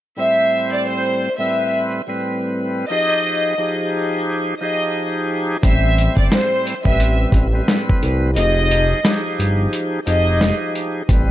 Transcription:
0.16 tonewheel organ A2 G3 C4 C5, violin section E5
0.72 violin section D5
0.88 violin section C5
1.38 tonewheel organ A2 G3 C4 B4, violin section E5
2.07 tonewheel organ A2 G3 C4 B4
2.88 tonewheel organ F3 D#4 G4 G#4, violin section D#5
3.58 tonewheel organ F3 D#4 G4 G#4
4.60 tonewheel organ F3 D#4 G4 G#4, violin section D#5
5.62 analog synth bass A1, tonewheel organ A2 G3 C4 C5, violin section E5, kick, closed hi-hat
5.98 closed hi-hat
6.17 analog synth bass G1, violin section D5, kick
6.32 violin section C5, snare, closed hi-hat
6.67 closed hi-hat
6.84 analog synth bass A1, tonewheel organ A2 G3 C4 B4, violin section E5, kick
7.00 closed hi-hat
7.32 analog synth bass A1, kick, closed hi-hat
7.52 tonewheel organ A2 G3 C4 B4
7.68 snare, closed hi-hat
7.89 kick
8.03 analog synth bass C2, closed hi-hat
8.35 analog synth bass F1, tonewheel organ F3 D#4 G4 G#4, violin section D#5, closed hi-hat
8.71 closed hi-hat
9.03 tonewheel organ F3 D#4 G4 G#4, snare, closed hi-hat
9.39 analog synth bass G1, closed hi-hat
9.73 closed hi-hat
10.06 analog synth bass F1, tonewheel organ F3 D#4 G4 G#4, violin section D#5, closed hi-hat
10.41 snare, closed hi-hat
10.75 closed hi-hat
11.07 analog synth bass A1, tonewheel organ A2 G3 C4 B4, kick, closed hi-hat

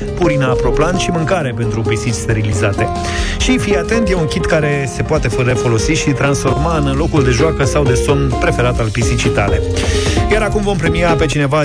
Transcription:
Already playing: clean electric guitar G#3 A#3
0.01 clean electric guitar C#3, nylon-string guitar G#4
0.24 clean electric guitar G#3, nylon-string guitar C5
0.47 clean electric guitar C#4, nylon-string guitar A#4
0.71 clean electric guitar C#3, nylon-string guitar G#4
0.93 clean electric guitar A#2, nylon-string guitar F4
1.17 clean electric guitar G#3
1.40 clean electric guitar A#3
1.63 clean electric guitar G#3, nylon-string guitar G#4
1.86 clean electric guitar A#2, nylon-string guitar G#4
2.09 clean electric guitar G#3, nylon-string guitar A#4
2.32 clean electric guitar C#4
2.55 clean electric guitar A#2, nylon-string guitar G#4
2.78 clean electric guitar F3, nylon-string guitar F4
3.02 clean electric guitar G#3
3.25 clean electric guitar C4
3.48 clean electric guitar G#3, nylon-string guitar G#4
3.71 clean electric guitar F3, nylon-string guitar G#4
3.94 clean electric guitar G#3, nylon-string guitar C5
4.16 clean electric guitar F4, nylon-string guitar A#4
4.40 clean electric guitar F3, nylon-string guitar G#4
4.62 clean electric guitar F3, nylon-string guitar F4
4.87 clean electric guitar G#3
5.09 clean electric guitar C4
5.32 clean electric guitar G#3, nylon-string guitar G#4
5.55 clean electric guitar F3, nylon-string guitar G#4
5.78 clean electric guitar G#3, nylon-string guitar A#4
6.00 clean electric guitar F4
6.25 clean electric guitar F3, nylon-string guitar G#4
6.47 808-style bass C#2, nylon-string guitar F4, kick, closed hi-hat, crash
6.71 closed hi-hat
6.83 closed hi-hat
6.94 closed hi-hat
7.17 808-style bass C#2, nylon-string guitar G#4, kick, closed hi-hat
7.39 nylon-string guitar G#4, snare, clap, closed hi-hat
7.63 808-style bass C#2, nylon-string guitar C5, kick, closed hi-hat
7.85 808-style bass C#2, nylon-string guitar A#4, kick, closed hi-hat
8.09 808-style bass C#2, nylon-string guitar G#4, kick, closed hi-hat
8.32 808-style bass A#1, nylon-string guitar F4, closed hi-hat
8.55 closed hi-hat
8.78 closed hi-hat
9.01 808-style bass G#1, nylon-string guitar G#4, kick, closed hi-hat
9.24 nylon-string guitar G#4, snare, clap, closed hi-hat
9.47 808-style bass F2, nylon-string guitar A#4, kick, closed hi-hat
9.71 closed hi-hat
9.83 808-style bass F2, kick
9.94 nylon-string guitar G#4, closed hi-hat
10.06 808-style bass A#1, kick
10.17 808-style bass F1, nylon-string guitar F4, kick, closed hi-hat
10.40 closed hi-hat
10.52 closed hi-hat
10.63 closed hi-hat
10.86 808-style bass F1, nylon-string guitar G#4, kick, closed hi-hat
11.09 nylon-string guitar G#4, snare, clap, closed hi-hat

